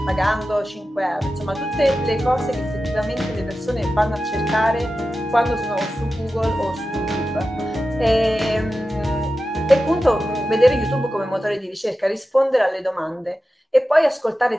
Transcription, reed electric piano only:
Already playing: G#3 B3 C#4 D#4 F#4 G#4
1.21 E3 A#3 C#4 D#4 G#4
1.73 E3 A#3 C#4 D#4 G#4
1.87 E3 A#3 C#4 D#4 G#4
2.38 E3 A#3 C#4 D#4 G#4
2.52 F#3 B3 C#4 D#4 A#4
3.18 F#3 C4 D#4 F4 A#4
3.83 G#3 B3 D#4 F4 A#4
4.33 G#3 B3 D#4 F4 G#4
4.98 G#3 B3 D#4 F4 A#4
6.43 G#3 C#4 D#4 E4 A#4
6.93 G#3 C#4 D#4 E4 C#5
7.08 G#3 C#4 D#4 E4 A#4
7.58 G#3 C#4 D#4 E4 A#4
7.74 F#3 B3 C#4 D#4 A#4
8.39 F#3 C4 D#4 F4 A#4
9.04 G#3 B3 D#4 F4 A#4
9.55 G#3 B3 D#4 F4 A#4
10.20 G#3 B3 D#4 F4 A4
10.28 A#4

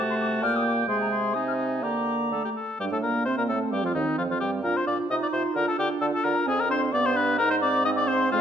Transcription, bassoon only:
Already playing: C3
0.43 A#2
0.88 C3
1.83 D3
2.32 D3
2.80 G2
2.91 A2
3.03 A#2
3.26 C3
3.38 A#2
3.49 A2
3.72 G2
3.84 F2
3.95 D#2
4.18 F2
4.30 F2
4.42 G2
4.64 A#2
4.87 A#2
5.10 C3
5.33 C3
5.56 D3
5.78 D3
6.01 D3
6.24 D3
6.47 F2
6.93 G2
7.39 G#2
8.32 F2

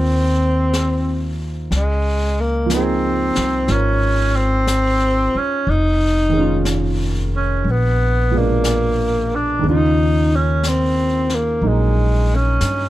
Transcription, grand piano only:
Already playing: A#3 D#4 F4 G#4 A#4 C5
2.66 F3 A#3
2.73 D#4
2.77 G#4
3.69 F4 A#4 C5
6.29 D#3 G#3
6.37 C#4 F4
8.31 B2 F3 G#3
8.36 D4
9.59 D#3 G#4
9.67 C#3 F4
11.62 F#3 A#3 D#4

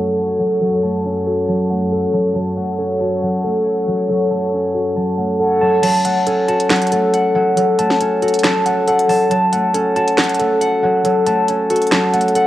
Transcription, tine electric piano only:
Already playing: A4 F#5 A5
0.40 F#5
0.62 A4
0.83 A5
1.27 A4
1.48 A5
1.70 F#5
1.92 A4
2.14 A5
2.35 A5
2.57 F#5
2.79 A4
3.01 A5
3.22 F#5
3.44 A4
3.87 F#5
4.09 A4
4.31 A5
4.75 A4
4.96 A5
5.18 F#5
5.40 A4
5.61 A5
5.83 A5
6.05 F#5
6.27 A4
6.48 A5
6.71 F#5
6.92 A4
7.35 F#5
7.57 A4
7.79 A5
8.22 A4
8.44 A5
8.66 F#5
8.88 A4
9.09 A5
9.31 A5
9.53 F#5
9.74 A4
9.96 A5
10.18 F#5
10.40 A4
10.83 F#5
11.05 A4
11.27 A5
11.70 A4
11.92 A5
12.14 F#5
12.35 A4

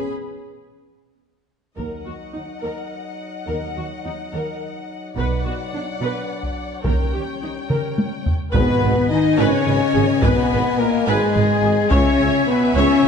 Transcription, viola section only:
1.77 A#4
2.05 F#4
2.34 D#4
2.62 A#4
3.47 A#4
3.77 F#4
4.05 D#4
4.34 A#4
5.18 B4
5.46 F#4
5.74 D4
6.02 B4
6.86 A#4
7.14 G4
7.42 D#4
7.70 A#4
8.53 B4
8.80 B4
9.38 B4
9.66 B4
9.94 G#4
10.23 B4
10.52 B4
11.07 B4
11.35 B4
11.63 G#4
11.92 C#5 E5
12.19 C#5
12.76 C#5

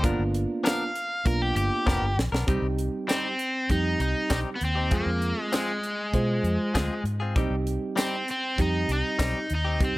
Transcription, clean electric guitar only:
0.03 F3 B3 D4 A#4
0.64 F3 B3 D4 A#4
1.86 F3 B3 D4 A#4
2.32 B3 D4 A#4
2.47 G3 C4 D#4 G4
3.08 G3 C4 D#4 G4
4.30 G3 C4 D#4 G4
4.75 C4 D#4 G4
4.91 F3 C4 F4 G#4
5.52 F3 C4 F4 G#4
6.74 F3 C4 F4 G#4
7.20 C4 F4 G#4
7.36 G3 C4 D#4 G4
7.96 G3 C4 D#4 G4
9.19 G3 C4 D#4 G4
9.65 C4 D#4 G4

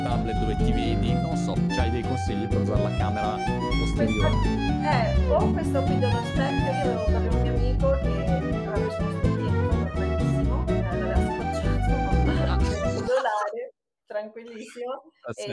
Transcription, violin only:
0.00 F#5
0.10 F5
0.24 F#5
0.72 F#5
0.82 F5
1.06 F5
1.70 A5
1.79 G5
2.04 G5
2.76 D#5
2.90 E5
3.00 F#5
3.13 G5
3.24 F#5
3.37 G5
3.47 A5
3.60 B5
3.71 C#6
4.08 D6
4.20 C#6
4.33 B5
4.44 A5
4.58 G#5
4.69 F#5
4.80 G5
4.92 E5
5.04 D5
5.75 F5
5.87 F#5
6.01 G#5
6.12 A#5
6.25 C#5
6.37 E5
6.50 G#5
6.59 A5
6.72 G5
6.83 F#5
6.96 D#5

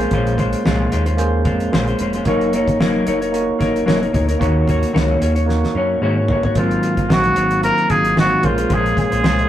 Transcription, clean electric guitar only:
0.00 G#3 C#4 F4 C5
0.12 A#2 F3 G#3 C#4 F4 C5
0.37 G#3 C#4 F4 C5
0.65 A#2 F3 G#3 C#4 F4 C5
0.92 G#3 C#4 F4 C5
1.06 G#3 C#4 F4 C5
1.45 G#3 C#4 F4 C5
1.72 A#2 F3 G#3 C#4 F4 C5
1.88 G#3 C#4 F4 C5
2.00 G#3 C#4 F4 C5
2.15 G#3 C#4 F4 C5
2.27 F#3 A#3 D#4 A#4 C#5
2.54 A#3 D#4 A#4 C#5
2.80 F#3 A#3 D#4 A#4 C#5
3.06 A#3 D#4 A#4 C#5
3.21 D#4 A#4 C#5
3.59 A#3 D#4 A#4 C#5
3.86 F#3 A#3 D#4 A#4 C#5
4.01 D#4 A#4 C#5
4.13 A#3 D#4 A#4 C#5
4.28 D#4 A#4 C#5
4.40 D#3 A#3 C#4 F#4 C#5
4.67 A#3 C#4 F#4 C#5
4.93 D#3 A#3 C#4 F#4 C#5
5.20 A#3 C#4 F#4 C#5
5.35 C#4 F#4 C#5
5.75 A#3 C#4 F#4 C#5
6.02 D#3 A#3 C#4 F#4 C#5
6.17 C#4 F#4 C#5
6.29 A#3 C#4 F#4 C#5
6.45 C#4 F#4 C#5
6.57 G#2 D#3 F#3 C4 F4
6.97 F#3 C4 F4
7.09 G#2 D#3 F#3 C4 F4
7.35 D#3 F#3 C4 F4
7.89 D#3 F#3 C4 F4
8.16 G#2 D#3 F#3 C4 F4
8.43 G#3 C#4 F4 C5
8.58 G#3 C#4 F4 C5
8.69 A#2 F3 G#3 C#4 F4 C5
9.12 G#3 C#4 F4 C5
9.23 A#2 F3 G#3 C#4 F4 C5

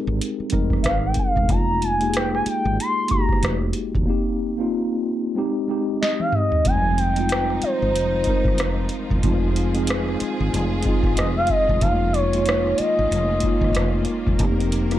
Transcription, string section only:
6.65 D#3 F3 D#4 F4
9.22 G#4
11.82 A#3 C#4
14.39 C4 A#4

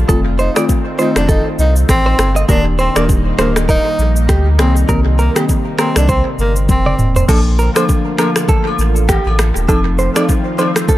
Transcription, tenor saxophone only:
0.40 D#4
1.00 D#4
1.17 D4
1.30 D#4
1.60 D#4
1.90 C4
2.50 D4
2.80 C4
2.98 A#3
3.40 A#3
3.70 D#4
4.60 C4
5.20 A#3
5.80 C4
5.98 D4
6.10 C4
6.40 A#3
6.70 C4

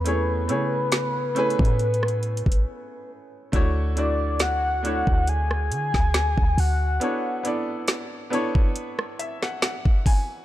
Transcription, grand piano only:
0.04 A3 C#4 E4 G#4 C#5
0.48 A3 C#4 E4 G#4 C#5
1.35 A3 C#4 E4 G#4 B4
3.52 A3 D4 E4 F#4 C#5
3.95 A3 D4 E4 F#4 D5
4.83 A3 D4 E4 F#4 C#5
7.00 B3 D4 E4 A4 C#5
7.43 B3 D4 E4 A4 D5
8.30 B3 D4 E4 A4 C#5
9.19 E5
9.43 F#5
9.63 F#5
10.06 G#5

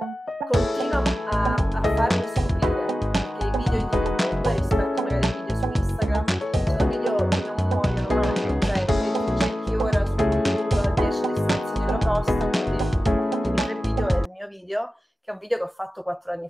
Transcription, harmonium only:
0.53 E3 A3 G#5
2.62 D#3 G#3 F#4
4.71 E3 A3
6.80 D#3 B3 F#4
8.88 E3 A3 G#4
10.97 D#3 G#3 F#4
13.05 E3 A3 G#4

